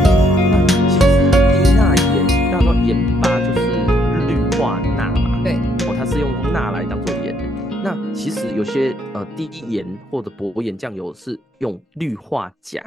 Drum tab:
TB |x---x-x-x-x-x-x-|----------------|----------------|----------------|
SD |----o-------o---|----o-------o---|----o-------o---|----------------|
FT |o--o-------o--o-|o--o-------o--o-|o--o-------o--o-|----------------|
BD |o-----o-o-o-----|o-------o-------|o-----o-o-------|----------------|

TB |----------------|
SD |----------------|
FT |----------------|
BD |----------------|